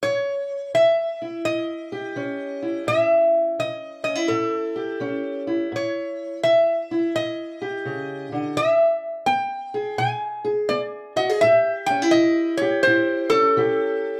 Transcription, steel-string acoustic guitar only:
0.04 A2
0.74 E3
1.22 E4
1.45 A2
1.92 G4
2.16 E3 C#4
2.62 E4
2.87 A2
3.59 E3
4.04 C#4
4.15 E4
4.30 A2
4.76 G4
5.00 E3 C#4
5.47 E4
5.72 A2
6.44 E3
6.91 E4
7.15 A2
7.62 G4
7.85 C#3
8.32 D3
8.57 E3
9.26 B3
9.74 G#4
9.98 B2
10.45 G#4
10.70 B3
11.16 F#4
11.29 G#4
11.43 A2 G4
11.90 C#4
12.02 E4
12.14 E3
12.61 G4
12.87 A2 E4
13.32 C#4
13.57 E3 G4

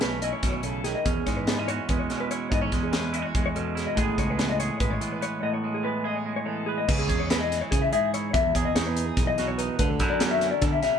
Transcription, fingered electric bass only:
Already playing: B1
0.43 B1
1.06 E2
1.26 G#2
1.90 E2
2.52 G#2
2.72 E2
3.35 E2
3.97 A1
4.18 C#2
4.81 A1
6.89 C#2
7.10 E2
7.72 C#3
8.34 E2
8.55 E2
8.76 E2
9.17 B1
9.79 D2
10.00 F#2
10.61 D3

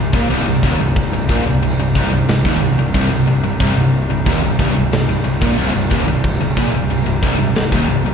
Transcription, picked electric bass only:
Already playing: C1
0.13 A#1
0.31 C1
0.47 C1
0.63 D#1
0.80 C1
1.12 C1
1.29 A#1
1.46 C1
1.62 C1
1.79 C1
1.96 C1
2.12 C1
2.28 C1
2.45 D#1
2.61 C1
2.78 C1
2.94 C1
3.11 C1
3.28 C1
3.43 C1
3.60 C1
3.76 C1
4.09 C1
4.27 D#1
4.42 C1
4.59 G1
4.76 C1
4.92 C1
5.09 C1
5.25 C1
5.42 A#1
5.59 C1
5.74 C1
5.91 D#1
6.07 C1
6.41 C1
6.57 A#1
6.73 C1
6.90 C1
7.06 C1
7.23 C1
7.39 C1
7.56 C1
7.73 D#1
7.88 C1
8.05 C1

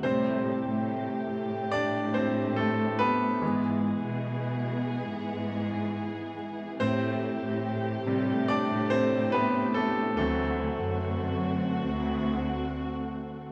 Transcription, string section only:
Already playing: C3 A3
0.04 E3 G4
3.42 G#3 B3 G#4
6.81 C3 A3 G4
10.19 D3 C4 F#4

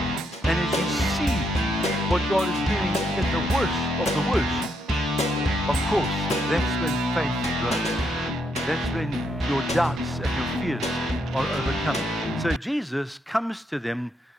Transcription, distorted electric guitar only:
Already playing: E2
0.18 muted distorted electric guitar stroke
0.45 D3
1.00 G2
1.56 A2
1.85 G2
2.11 D3
2.67 G2
3.23 E2
3.50 E2
4.05 G2
4.33 E2
4.62 muted distorted electric guitar stroke
4.89 D3
5.46 G2
5.74 G2
6.31 D3
6.58 B2
7.43 E2
7.71 A2
7.98 E2 B2 E3
8.27 E2 B2
8.55 E2 B2 E3
8.84 E2 B2
9.12 E2 B2
9.41 E2 B2 E3
9.68 E2 B2
9.97 E2 B2
10.24 E2 B2 E3
10.52 E2 B2
10.80 E2 B2 E3
11.08 E2 B2
11.36 G2 D3 G3
11.65 G2 D3 G3
11.93 A2 E3 A3
12.22 A2 E3
12.50 E2 B2 E3

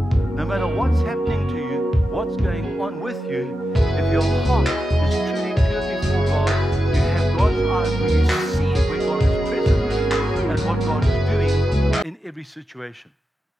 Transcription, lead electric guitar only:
3.76 B4
4.66 D#5
5.57 C#5
6.47 B4
7.38 A#4
8.29 F#4
8.75 G#4
11.02 B4
11.93 D#5

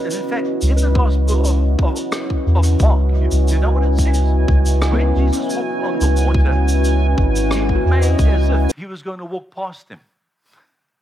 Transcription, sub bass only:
0.62 C#2
2.47 E2
2.80 C#2
3.32 C#2
4.48 C#2
5.16 C#2
6.01 C#2
7.18 G#1
7.85 E2
8.19 C#2

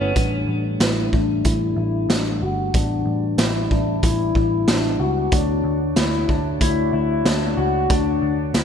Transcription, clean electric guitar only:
Already playing: C#4
0.16 D4
0.81 E4
1.13 D4
1.45 E4
1.77 E4
2.10 D4
2.42 F#4
2.74 D4
3.39 E4
3.71 D4
4.03 E4
4.35 E4
4.67 D4
5.00 F#4
5.32 D4
5.96 E4
6.29 D4
6.61 E4
6.93 E4
7.25 D4
7.57 F#4
7.90 D4
8.54 E4

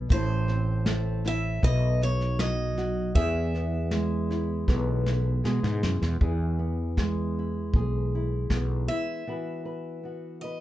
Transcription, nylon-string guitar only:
Already playing: B2 B3
0.11 A2 E4
0.50 C4
0.87 A3
1.26 E4
1.62 B2 B4
2.02 D#4
2.40 F#3
2.78 F#4
3.16 E3 G#4
3.54 B3
3.93 G#3
4.31 E4
4.68 B2 B3
5.07 E4
5.44 G#3 G#4
6.21 E3 G#4
6.59 B3
6.98 G#3
7.39 E4
7.76 G#4
8.15 E4
8.52 B3
8.91 E4
9.27 E3 B3 F#4 B4
9.65 B4
10.03 B3 F#4
10.44 B4

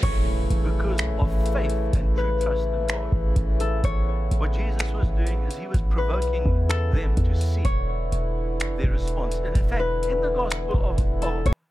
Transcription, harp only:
Already playing: A4 B4
0.03 C#5
2.17 B4
3.60 A4
3.84 C#5
5.98 B4
6.69 A4
7.65 C#5
9.80 B4
11.22 A4
11.46 C#5

